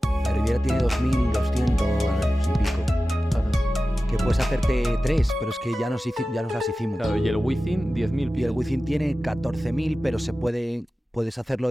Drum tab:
HH |x-x-x-x-x-x-x-x-|x-x-x-x-x-x-x-x-|x-x-x-x-x-x-x-x-|----------------|
CP |--------x-------|--------x-------|--------x-------|----------------|
BD |o------o--o----o|-------o--o---o-|o------o--o----o|----------------|

HH |----------------|----------------|
CP |----------------|----------------|
BD |----------------|----------------|